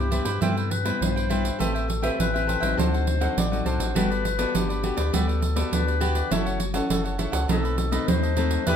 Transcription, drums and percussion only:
0.12 pandeiro
0.25 pandeiro
0.42 pandeiro
0.57 pandeiro
0.71 pandeiro
0.86 pandeiro
1.02 pandeiro
1.17 pandeiro
1.31 pandeiro
1.45 pandeiro
1.60 pandeiro
1.76 pandeiro
1.90 pandeiro
2.04 pandeiro
2.20 pandeiro
2.36 pandeiro
2.49 pandeiro
2.63 pandeiro
2.79 pandeiro
2.94 pandeiro
3.07 pandeiro
3.22 pandeiro
3.38 pandeiro
3.53 pandeiro
3.66 pandeiro
3.80 pandeiro
3.96 pandeiro
4.12 pandeiro
4.25 pandeiro
4.39 pandeiro
4.55 pandeiro
4.70 pandeiro
4.84 pandeiro
4.98 pandeiro
5.14 pandeiro
5.29 pandeiro
5.42 pandeiro
5.57 pandeiro
5.73 pandeiro
5.88 pandeiro
6.01 pandeiro
6.15 pandeiro
6.32 pandeiro
6.47 pandeiro
6.60 pandeiro
6.74 pandeiro
6.90 pandeiro
7.06 pandeiro
7.19 pandeiro
7.33 pandeiro
7.49 pandeiro
7.65 pandeiro
7.78 pandeiro
7.92 pandeiro
8.08 pandeiro
8.23 pandeiro
8.37 pandeiro
8.51 pandeiro
8.67 pandeiro

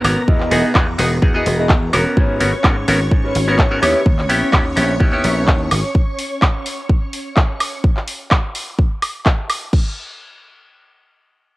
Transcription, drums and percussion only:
0.04 open hi-hat, high woodblock
0.28 kick
0.40 clap
0.51 open hi-hat
0.75 kick, clap, high woodblock
0.99 open hi-hat
1.22 kick
1.46 open hi-hat
1.69 kick, clap
1.93 open hi-hat, high woodblock
2.17 kick
2.40 open hi-hat
2.64 kick, clap, high woodblock
2.88 open hi-hat
3.11 kick
3.35 open hi-hat
3.59 kick, clap
3.83 open hi-hat, high woodblock
4.06 kick
4.19 clap
4.30 open hi-hat
4.53 kick, clap, high woodblock
4.77 open hi-hat
5.00 kick
5.24 open hi-hat
5.48 kick, clap
5.71 open hi-hat, high woodblock
5.95 kick
6.19 open hi-hat
6.42 kick, clap, high woodblock
6.66 open hi-hat
6.89 kick
7.13 open hi-hat
7.36 kick, clap
7.60 open hi-hat, high woodblock
7.84 kick
7.97 clap
8.08 open hi-hat
8.31 kick, clap, high woodblock
8.55 open hi-hat
8.79 kick
9.02 open hi-hat, high woodblock
9.26 kick, clap
9.50 open hi-hat, high woodblock
9.73 kick, crash

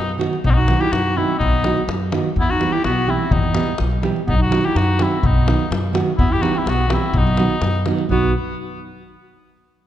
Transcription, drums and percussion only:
0.09 davul high
0.21 davul high
0.33 davul high
0.45 davul low
0.68 davul high
0.81 davul high
0.93 davul high
1.40 davul low
1.64 davul high
1.77 davul high
1.89 davul high
2.12 davul high
2.36 davul low
2.61 davul high
2.73 davul high
2.84 davul high
3.31 davul low
3.43 davul high
3.55 davul high
3.67 davul high
3.78 davul high
3.91 davul high
4.03 davul high
4.16 davul high
4.29 davul low
4.52 davul high
4.64 davul high
4.76 davul high
4.99 davul high
5.23 davul low
5.48 davul high
5.60 davul high
5.72 davul high
5.95 davul high
6.19 davul low
6.43 davul high
6.55 davul high
6.67 davul high
6.90 davul high
7.14 davul low
7.27 davul high
7.37 davul high
7.50 davul high
7.62 davul high
7.75 davul high
7.86 davul high
7.99 davul high
8.10 davul low

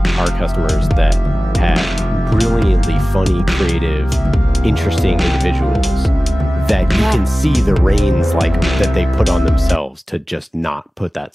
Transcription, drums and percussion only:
0.05 snare
0.26 closed hi-hat
0.69 kick, open hi-hat
0.82 high conga, low conga
0.91 kick
1.12 closed hi-hat
1.25 low conga
1.55 kick, closed hi-hat
1.69 high conga
1.76 snare
1.98 closed hi-hat, high conga
2.32 kick
2.40 open hi-hat
2.62 kick
2.83 closed hi-hat
2.96 low conga
3.26 kick, closed hi-hat
3.39 high conga
3.48 snare
3.69 closed hi-hat
4.12 kick, open hi-hat
4.25 high conga, low conga
4.33 kick
4.55 closed hi-hat
4.68 low conga
4.98 kick, closed hi-hat
5.11 high conga
5.19 snare
5.40 closed hi-hat, high conga
5.75 kick
5.83 open hi-hat
6.05 kick
6.26 closed hi-hat
6.40 low conga
6.69 kick, closed hi-hat
6.82 high conga
6.91 snare
7.12 closed hi-hat
7.55 kick, open hi-hat
7.68 high conga, low conga
7.76 kick
7.98 closed hi-hat
8.11 low conga
8.41 kick, closed hi-hat
8.54 high conga
8.62 snare
8.83 closed hi-hat, high conga
9.18 kick
9.26 open hi-hat
9.48 kick
9.69 closed hi-hat

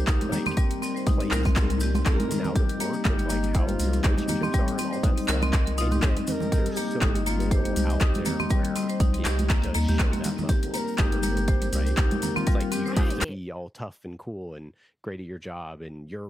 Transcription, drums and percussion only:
0.07 kick, clap, closed hi-hat, muted conga, maracas
0.21 closed hi-hat, high conga, maracas
0.32 muted conga, low conga, maracas
0.46 closed hi-hat, high conga, low conga, maracas
0.57 kick, closed hi-hat, muted conga, maracas
0.71 closed hi-hat, maracas
0.82 muted conga, maracas
0.97 maracas
1.07 kick, closed hi-hat, high conga, maracas
1.20 closed hi-hat, muted conga, maracas
1.31 clap, maracas
1.45 kick, closed hi-hat, muted conga, high conga, maracas
1.56 kick, clap, closed hi-hat, maracas
1.70 closed hi-hat, muted conga, maracas
1.80 maracas
1.94 closed hi-hat, high conga, maracas
2.06 kick, clap, closed hi-hat, muted conga, maracas
2.20 closed hi-hat, high conga, maracas
2.31 open hi-hat, muted conga, low conga, maracas
2.44 high conga, low conga, maracas
2.55 kick, closed hi-hat, muted conga, maracas
2.69 closed hi-hat, maracas
2.80 open hi-hat, muted conga, maracas
2.93 maracas
3.05 kick, clap, closed hi-hat, high conga, maracas
3.19 closed hi-hat, muted conga, maracas
3.30 open hi-hat, high conga, maracas
3.43 closed hi-hat, muted conga, maracas
3.54 kick, closed hi-hat, maracas
3.68 closed hi-hat, muted conga, high conga, maracas
3.80 open hi-hat, high conga, maracas
3.93 closed hi-hat, maracas
4.03 kick, clap, closed hi-hat, muted conga, maracas
4.18 closed hi-hat, high conga, maracas
4.28 open hi-hat, muted conga, low conga, maracas
4.42 high conga, low conga, maracas
4.54 kick, closed hi-hat, muted conga, maracas
4.68 closed hi-hat, maracas
4.78 open hi-hat, muted conga, maracas
4.93 maracas
5.03 kick, closed hi-hat, high conga, maracas
5.17 closed hi-hat, muted conga, maracas
5.28 clap, open hi-hat, maracas
5.42 closed hi-hat, muted conga, high conga, maracas
5.53 kick, clap, closed hi-hat, maracas
5.67 closed hi-hat, muted conga, maracas
5.78 open hi-hat, maracas
5.91 closed hi-hat, high conga, maracas
6.02 kick, clap, closed hi-hat, muted conga, maracas
6.17 closed hi-hat, high conga, maracas
6.27 open hi-hat, muted conga, low conga, maracas
6.40 high conga, low conga, maracas
6.52 kick, closed hi-hat, muted conga, maracas
6.66 closed hi-hat, maracas
6.76 open hi-hat, muted conga, maracas
6.91 maracas
7.02 kick, clap, closed hi-hat, high conga, maracas
7.15 closed hi-hat, muted conga, maracas
7.26 open hi-hat, high conga, maracas
7.40 closed hi-hat, muted conga, maracas
7.51 kick, closed hi-hat, maracas
7.65 closed hi-hat, muted conga, high conga, maracas
7.76 open hi-hat, high conga, maracas
7.90 closed hi-hat, maracas
8.00 kick, clap, closed hi-hat, muted conga, maracas
8.14 closed hi-hat, high conga, maracas
8.25 open hi-hat, muted conga, low conga, maracas
8.40 high conga, low conga, maracas
8.50 kick, closed hi-hat, muted conga, maracas
8.64 closed hi-hat, maracas
8.75 open hi-hat, muted conga, maracas
8.89 closed hi-hat, maracas
9.00 kick, closed hi-hat, high conga, maracas
9.14 closed hi-hat, muted conga, maracas
9.25 clap, open hi-hat, maracas
9.39 closed hi-hat, muted conga, high conga, maracas
9.50 kick, clap, closed hi-hat, maracas
9.64 closed hi-hat, muted conga, maracas
9.74 open hi-hat, maracas
9.88 closed hi-hat, high conga, maracas
9.99 kick, clap, closed hi-hat, muted conga, maracas
10.13 closed hi-hat, high conga, maracas
10.24 open hi-hat, muted conga, low conga, maracas
10.38 high conga, low conga, maracas
10.49 kick, closed hi-hat, muted conga, maracas
10.63 closed hi-hat, maracas
10.74 open hi-hat, muted conga, maracas
10.88 maracas
10.98 kick, clap, closed hi-hat, high conga, maracas
11.12 closed hi-hat, muted conga, maracas
11.23 open hi-hat, high conga, maracas
11.37 closed hi-hat, muted conga, maracas
11.48 kick, closed hi-hat, maracas
11.62 closed hi-hat, muted conga, high conga, maracas
11.73 open hi-hat, high conga, maracas
11.87 closed hi-hat, maracas
11.97 kick, clap, closed hi-hat, muted conga, maracas
12.11 closed hi-hat, high conga, maracas
12.22 open hi-hat, muted conga, low conga, maracas
12.36 high conga, low conga, maracas
12.47 kick, closed hi-hat, muted conga, maracas
12.61 closed hi-hat, maracas
12.72 open hi-hat, muted conga, maracas
12.87 maracas
12.96 kick, closed hi-hat, high conga, maracas
13.10 closed hi-hat, muted conga, maracas
13.21 clap, open hi-hat

